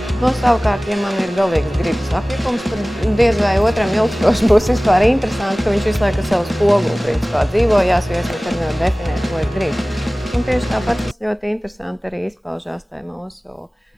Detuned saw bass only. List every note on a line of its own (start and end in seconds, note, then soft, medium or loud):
0.10 0.39 B1 loud
0.37 0.83 C#2 medium
1.55 2.46 C#2 loud
2.66 3.01 C#2 medium
3.03 3.31 C#2 loud
3.30 4.32 D#2 medium
4.30 4.39 B1 medium
4.48 5.39 C#2 loud
5.58 5.94 C#2 medium
5.95 6.24 C#2 loud
6.23 6.69 D#2 medium
6.68 7.34 A#2 medium
7.32 7.40 E2 medium
7.41 8.31 B1 loud
8.51 8.86 B1 medium
8.87 9.17 B1 loud
9.16 10.17 C#2 medium
10.16 10.24 B1 medium
10.34 11.11 B1 loud